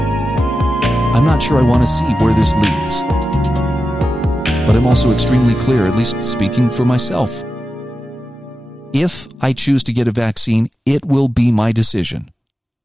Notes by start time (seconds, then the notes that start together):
Already playing: G#1 A#2 C#3 G#3 A#3 C4 C#4 F4 A#4 G#5 A#5
0.35 C#3 G#3 A#3 C4 C6, kick, closed hi-hat
0.40 F4
0.60 kick
0.81 A#1 A#2 D3 G#3 A#3 C4 D4, clap, closed hi-hat
0.85 F4
1.28 D4 A#5, kick, closed hi-hat
1.52 D2
1.74 D#2 D#3 F#3 C#4 F5, kick, closed hi-hat
2.19 D#2 F#3 C#4 F4, closed hi-hat
2.42 kick
2.65 clap, closed hi-hat
3.08 D#3 F#3 A#3 C#4, muted fingered electric bass stroke, kick, closed hi-hat
3.12 F4
3.22 closed hi-hat
3.33 C#2, closed hi-hat
3.44 closed hi-hat
3.56 C#4, closed hi-hat
3.99 D#3 F#3 A#3 C#4 C#5 A#5, kick, closed hi-hat
4.03 G#4
4.24 kick
4.46 D#2 D#4 F#5, clap, closed hi-hat
4.69 F4 F5, kick
4.83 D3
4.88 A#2 G#3
4.92 A#1 G#3 A#3 D4 G#4 D5, kick, crash
4.97 C4 F4
5.01 F4